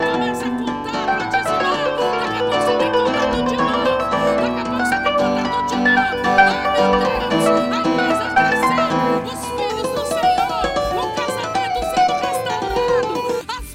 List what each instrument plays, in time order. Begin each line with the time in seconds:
Already playing: steel-string acoustic guitar A2 E3 A3 C4 E4
0.02 mandolin A5
0.14 upright bass E2, steel-string acoustic guitar B2
0.40 steel-string acoustic guitar C3
0.67 upright bass D2, steel-string acoustic guitar D3
0.93 steel-string acoustic guitar D3 A3 D4 F#4
1.08 mandolin G5
1.20 upright bass A1, steel-string acoustic guitar A2, mandolin F#5
1.33 mandolin G5
1.45 steel-string acoustic guitar D3 A3 D4 F#4, mandolin E5
1.60 steel-string acoustic guitar D4 F#4, mandolin C#5
1.71 upright bass D2, steel-string acoustic guitar D3, mandolin D5
1.85 mandolin C5
1.98 steel-string acoustic guitar D3 A3 D4 F#4, mandolin B4
2.13 mandolin A#4
2.25 upright bass A1, steel-string acoustic guitar A2, mandolin A4
2.40 mandolin B4
2.52 steel-string acoustic guitar D3 A3 D4 F#4, mandolin D5
2.67 mandolin B4
2.79 upright bass A1, steel-string acoustic guitar A2, mandolin C5
2.93 mandolin B4
3.05 steel-string acoustic guitar E3 A3 C4 E4, mandolin C5
3.14 mandolin D5
3.22 mandolin C5
3.31 upright bass E1, steel-string acoustic guitar E2, mandolin B4
3.46 mandolin C5
3.58 steel-string acoustic guitar E3 A3 C4 E4, mandolin C#5
3.73 mandolin D5
3.85 upright bass A1, steel-string acoustic guitar A2, mandolin C5
4.00 mandolin E5
4.11 steel-string acoustic guitar E3 A3 C4 E4, mandolin D5
4.27 mandolin F#5
4.38 upright bass B1, steel-string acoustic guitar B2, mandolin E5
4.65 upright bass A1, steel-string acoustic guitar A2
4.79 mandolin F#5
4.92 upright bass G1, steel-string acoustic guitar G2, mandolin G5
5.06 mandolin D5
5.18 steel-string acoustic guitar D3 G3 B3 G4
5.45 upright bass D2, steel-string acoustic guitar D3, mandolin B5
5.71 steel-string acoustic guitar D3 G3 B3 G4
5.85 mandolin A5
5.96 upright bass G1, steel-string acoustic guitar G2, mandolin G5
6.12 mandolin B4
6.24 steel-string acoustic guitar D3 G3 B3 G4, mandolin D5
6.38 mandolin G5
6.50 upright bass D2, steel-string acoustic guitar D3, mandolin F#5
6.65 mandolin D5
6.77 steel-string acoustic guitar D3 G3 B3 G4, mandolin B4
6.93 mandolin D5
7.04 upright bass A1, steel-string acoustic guitar A2, mandolin C5
7.20 mandolin B4
7.30 steel-string acoustic guitar E3 A3 C4 E4, mandolin D5
7.46 mandolin E5
7.57 upright bass E1, steel-string acoustic guitar E2
7.84 steel-string acoustic guitar E3 A3 C4 E4
7.98 mandolin F#5
8.10 upright bass A1, steel-string acoustic guitar A2, mandolin E5
8.25 mandolin F#5
8.36 steel-string acoustic guitar E3 A3 C4 E4, mandolin G5
8.52 mandolin A5
8.63 upright bass E1, steel-string acoustic guitar E2, mandolin C6
8.78 mandolin E5
8.90 steel-string acoustic guitar E3 A3 C4 E4
9.17 upright bass A1
9.43 steel-string acoustic guitar B4
9.58 steel-string acoustic guitar G#4
9.69 upright bass E1, steel-string acoustic guitar A4
9.84 steel-string acoustic guitar C5
9.96 steel-string acoustic guitar D5
10.11 steel-string acoustic guitar E5
10.23 upright bass D2, steel-string acoustic guitar F#5
10.38 steel-string acoustic guitar G5
10.49 steel-string acoustic guitar E5
10.64 steel-string acoustic guitar C#5
10.76 upright bass A1, steel-string acoustic guitar D5
10.91 steel-string acoustic guitar F#4
11.02 steel-string acoustic guitar A4
11.17 steel-string acoustic guitar D5
11.28 upright bass A1, steel-string acoustic guitar C5
11.43 steel-string acoustic guitar E5
11.55 steel-string acoustic guitar G5
11.71 steel-string acoustic guitar F#5
11.82 upright bass E1, steel-string acoustic guitar E5
11.97 steel-string acoustic guitar F#5
12.08 steel-string acoustic guitar D5
12.23 steel-string acoustic guitar C#5
12.35 upright bass A1, steel-string acoustic guitar C5
12.50 steel-string acoustic guitar A4
12.62 steel-string acoustic guitar G4
12.76 steel-string acoustic guitar B4
12.88 upright bass E1, steel-string acoustic guitar C5
13.03 steel-string acoustic guitar A4
13.15 steel-string acoustic guitar B4
13.29 steel-string acoustic guitar A#4